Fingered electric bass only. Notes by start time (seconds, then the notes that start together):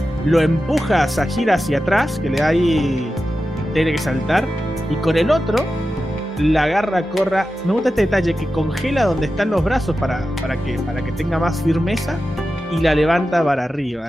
Already playing: C2
1.17 G1
1.57 A1
2.77 A1
3.17 A1
3.78 A1
4.77 A1
5.97 A1
7.97 G1
9.18 G1
9.57 G1
10.19 G1
11.18 G1
12.37 G1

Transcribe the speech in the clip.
lo empuja a Sahir hacia atrás, que le da ahí. Tiene que saltar. Y con el otro, la agarra, corra. Me gusta este detalle que congela donde están los brazos para, para, que, para que tenga más firmeza. Y la levanta para arriba.